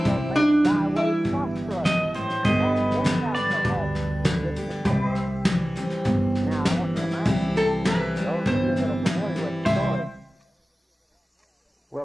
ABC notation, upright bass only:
X:1
M:4/4
L:1/8
Q:1/4=100
K:C
V:1 name="Upright bass" clef=bass
C,,4 G,,,4 | G,,,4 D,,4 | C,,4 G,,,4 | C,,4 G,,,4 |
C,, z6 z |]